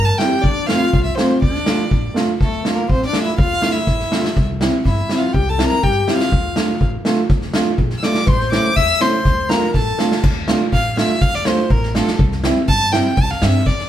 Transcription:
Already playing: clarinet A#4
0.05 violin A5
0.18 upright piano G3 C4 E4, clarinet G4, violin G5, snare
0.42 upright bass F2, clarinet D4, violin D5, kick
0.67 upright piano A3 C4 F4, clarinet F4, violin F5, snare
0.93 upright bass C2, kick
1.04 violin E5
1.15 upright piano A3 C4 F4, clarinet C4, violin C5, snare
1.42 upright bass D2, clarinet D4, violin D5, kick
1.54 snare
1.66 upright piano A3 D4 F4, snare
1.91 upright bass A1, kick
2.14 upright piano A3 D4 F4, snare
2.40 upright bass D2, clarinet A3, violin A4, kick, snare
2.64 upright piano A3 D4 F4, snare
2.73 clarinet A#3, violin A#4
2.89 upright bass A1, clarinet C4, violin C5, kick
3.02 snare
3.06 clarinet D4, violin D5
3.13 upright piano A3 D4 F4, snare
3.22 clarinet E4, violin E5
3.38 upright bass D2, clarinet F4, violin F5, kick
3.62 upright piano A3 D4 E4, snare
3.72 clarinet E4, violin E5
3.86 upright bass A1, kick, snare
4.00 snare
4.11 upright piano A3 D4 F4, snare
4.21 clarinet F4, snare
4.37 upright bass C2, kick, snare
4.60 upright piano G3 C4 E4, snare
4.85 upright bass G2, clarinet E4, violin E5, kick, snare
5.09 upright piano G3 C4 E4, snare
5.18 clarinet F4, violin F5
5.33 upright bass C2, clarinet G4, violin G5, kick
5.49 clarinet A4, violin A5
5.58 upright piano G3 C4 E4, snare
5.67 clarinet A#4, violin A#5
5.83 upright bass G2, clarinet G4, violin G5, kick
6.08 upright piano G3 C4 E4, snare
6.15 clarinet F4, violin F5
6.20 snare
6.32 upright bass D2, kick
6.56 upright piano A3 D4 F4, snare
6.81 upright bass A1, kick
7.05 upright piano A3 D4 F4, snare
7.29 upright bass D2, kick, snare
7.42 snare
7.54 upright piano A3 D4 F4, snare
7.78 upright bass A#1, kick
7.90 snare
7.98 violin E6
8.03 upright piano A3 D4 F4, clarinet D5, violin D6, snare
8.14 snare
8.26 upright bass A1, clarinet C5, violin C6, kick, snare
8.40 snare
8.52 upright piano A3 C#4 E4, violin D6, snare
8.76 upright bass E2, clarinet E5, violin E6, kick, snare
9.00 upright piano A3 C#4 E4, clarinet C5, violin C6, snare
9.25 upright bass D2, kick, snare
9.49 upright piano A3 D4 F4, clarinet A#4, violin A#5, snare
9.74 upright bass A1, clarinet A4, violin A5, kick, snare
9.98 upright piano A3 D4 F4, snare
10.12 snare
10.23 upright bass D2, kick, snare, crash
10.47 upright piano A3 D4 F4, snare
10.72 upright bass A1, violin F5, kick, snare
10.97 upright piano A3 D4 F4, violin E5, snare
11.21 upright bass D2, violin F5, kick, snare
11.34 violin D5, snare
11.45 upright piano A3 D4 F4, violin C5, snare
11.70 upright bass A1, violin A#4, kick
11.83 snare
11.94 upright piano A3 D4 F4, violin A4, snare
12.07 snare
12.19 upright bass C2, kick
12.32 snare
12.44 upright piano G3 C4 E4, snare
12.68 upright bass G2, violin A5, kick, snare
12.92 upright piano G3 C4 E4, violin G5, snare
13.17 upright bass C2, violin A5, kick
13.30 violin F5, snare
13.42 upright bass G2, upright piano G3 C4 D4, violin E5, snare
13.66 upright bass E2, violin D5, kick, snare
13.79 snare

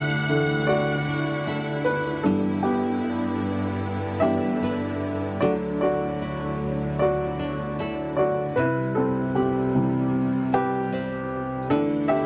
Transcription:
Already playing: string section D2 D3 E4 F#5, nylon-string guitar D3 E4, grand piano D4 G4 A4 E5
0.29 grand piano D3 E3 A3
0.67 grand piano F#4 D5
1.08 nylon-string guitar D4
1.47 nylon-string guitar D4 E4 A4
1.85 grand piano D4 B4
2.23 grand piano G2 E3 B3 D4 A4, string section G2 B3, nylon-string guitar G3
2.63 grand piano B3 G4
3.04 nylon-string guitar E4
4.20 grand piano G2 E3 B3 G4 E5, nylon-string guitar D4
4.62 nylon-string guitar D4 E4 B4
5.41 string section D2 F#3, grand piano D3 F#3 A3 F#4 D5, nylon-string guitar D3
5.81 grand piano F#4 D5
6.22 nylon-string guitar E4
6.99 grand piano F#4 D5
7.39 nylon-string guitar D4
7.79 nylon-string guitar D4 E4 A4
8.17 grand piano F#4 D5
8.56 string section C2 C3 G3, nylon-string guitar C3, grand piano E4 B4
8.95 grand piano C4 A4
9.35 grand piano C4 G4, nylon-string guitar E4
9.75 grand piano C3 E3 G3
10.53 nylon-string guitar C4, grand piano G4 B4
10.92 nylon-string guitar C4 E4 C5
11.69 string section D2 D3 E3 E4, grand piano D3 E3 A3 D4 A4, nylon-string guitar D3
12.08 grand piano G4 E5

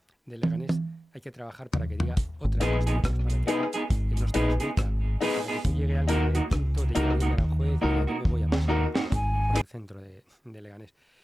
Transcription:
0.43 high tom
0.69 high tom
1.73 floor tom
2.00 floor tom
2.17 kick, closed hi-hat
2.45 fingered electric bass G#1
2.60 fingered electric bass A#1, clean electric guitar B3 D#4 G#4, upright piano D#4 G#4 B4, cross-stick, closed hi-hat
2.87 clean electric guitar B3 D#4 G#4, closed hi-hat
3.04 fingered electric bass B1, kick, cross-stick, closed hi-hat
3.30 closed hi-hat
3.47 clean electric guitar B3 D#4 G#4, upright piano D#4 G#4 B4, closed hi-hat
3.73 clean electric guitar B3 D#4 G#4, closed hi-hat
3.90 fingered electric bass G#1, kick, closed hi-hat
4.17 closed hi-hat
4.34 fingered electric bass A#1, clean electric guitar B3 D#4 G#4, upright piano D#4 G#4 B4, closed hi-hat
4.60 clean electric guitar B3 D#4 G#4, closed hi-hat
4.77 fingered electric bass G#1, kick, cross-stick, closed hi-hat
5.21 clean electric guitar B3 D#4 G#4, upright piano D#4 G#4 B4, open hi-hat
5.48 clean electric guitar B3 D#4 G#4
5.65 fingered electric bass D#2, kick, closed hi-hat
6.08 clean electric guitar A#3 D#4 F#4, upright piano D#4 F#4 A#4, closed hi-hat
6.35 clean electric guitar A#3 D#4 F#4, closed hi-hat
6.51 fingered electric bass C#2, kick, cross-stick, closed hi-hat
6.78 closed hi-hat
6.95 fingered electric bass C#2, clean electric guitar A#3 D#4 F#4, upright piano D#4 F#4 A#4, closed hi-hat
7.20 clean electric guitar A#3 D#4 F#4, closed hi-hat
7.38 fingered electric bass D#2, kick
7.81 fingered electric bass C#2, clean electric guitar A#3 D#4 F#4, upright piano D#4 F#4 A#4
8.07 clean electric guitar A#3 D#4 F#4
8.25 fingered electric bass D#2, kick
8.52 snare
8.68 clean electric guitar A#3 D#4 F#4, upright piano D#4 F#4 A#4
8.94 clean electric guitar A#3 D#4 F#4, snare
9.12 fingered electric bass G#1, flute G#5, kick, closed hi-hat
9.55 clean electric guitar B3 D#4 G#4, upright piano D#4 G#4 B4, cross-stick, closed hi-hat

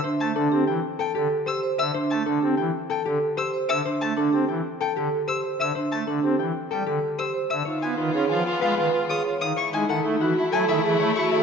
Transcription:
Already playing: harp G4 A4 E5 G5
0.04 vibraphone D4, harp C5
0.20 pipe organ A3, violin A5
0.36 pipe organ D3, vibraphone D4, harp A4
0.52 pipe organ C4, vibraphone G4
0.67 pipe organ E3, harp G5
0.99 harp A4, violin G5
1.15 pipe organ D3, harp G4, vibraphone A4
1.46 vibraphone G4, harp C5, violin E6
1.63 vibraphone C5
1.78 pipe organ D3, harp E5, violin E6
1.94 vibraphone D4, harp C5
2.10 pipe organ A3, violin A5
2.26 pipe organ D3, vibraphone D4, harp A4
2.43 pipe organ C4, vibraphone G4
2.57 pipe organ E3, harp G5
2.90 harp A4, violin G5
3.05 pipe organ D3, harp G4, vibraphone A4
3.37 vibraphone G4, harp C5, violin E6
3.54 vibraphone C5
3.69 pipe organ D3, harp E5, violin E6
3.85 vibraphone D4, harp C5
4.01 pipe organ A3, violin A5
4.17 pipe organ D3, vibraphone D4, harp A4
4.33 pipe organ C4, vibraphone G4
4.49 pipe organ E3, harp G5
4.80 harp A4, violin G5
4.96 pipe organ D3, harp G4, vibraphone A4
5.28 vibraphone G4, harp C5, violin E6
5.44 vibraphone C5
5.59 pipe organ D3, harp E5, violin E6
5.75 vibraphone D4, harp C5
5.92 pipe organ A3, violin A5
6.07 pipe organ D3, vibraphone D4, harp A4
6.23 pipe organ C4, vibraphone G4
6.39 pipe organ E3, harp G5
6.71 pipe organ G3, harp A4, violin G5
6.86 pipe organ D3, harp G4, vibraphone A4
7.19 vibraphone G4, harp C5, violin E6
7.34 vibraphone C5
7.50 pipe organ D3, harp E5, violin E6
7.65 violin section B3 F4, vibraphone D#4, soprano saxophone F4, harp C#5
7.82 pipe organ B3, soprano saxophone F4, violin G#5
7.97 pipe organ D#3, vibraphone D#4, soprano saxophone F4, harp B4
8.14 pipe organ C#4, soprano saxophone F4, vibraphone G#4
8.29 pipe organ F3, soprano saxophone F4, harp G#5
8.45 soprano saxophone F4
8.61 pipe organ G#3, soprano saxophone F4, harp B4, violin F5
8.77 pipe organ D#3, soprano saxophone F4, harp G#4, vibraphone B4
8.94 soprano saxophone F4
9.09 soprano saxophone F4, vibraphone G#4, harp C#5, violin D#6
9.25 soprano saxophone F4, vibraphone C#5
9.41 pipe organ D#3, harp F5, violin D#6
9.56 violin section A3 E4, soprano saxophone E4, harp C#5, violin C#6
9.72 pipe organ G#3, vibraphone D#4, soprano saxophone E4, violin G#5
9.89 pipe organ D#3, soprano saxophone E4, harp A4, violin F#5
10.04 pipe organ A3, vibraphone D#4, soprano saxophone E4
10.20 pipe organ E3, soprano saxophone E4, vibraphone F#4, harp F#5
10.36 soprano saxophone E4
10.51 pipe organ F#3, soprano saxophone E4, vibraphone A4, harp A4, violin G#5
10.68 pipe organ D#3, soprano saxophone E4, harp G#4, violin E5
10.83 pipe organ E3, soprano saxophone E4, vibraphone G#4
10.99 pipe organ A3, soprano saxophone E4, harp C#5
11.16 soprano saxophone E4, vibraphone F#4, violin C#6
11.31 pipe organ D#3, soprano saxophone E4, vibraphone A4, harp E5

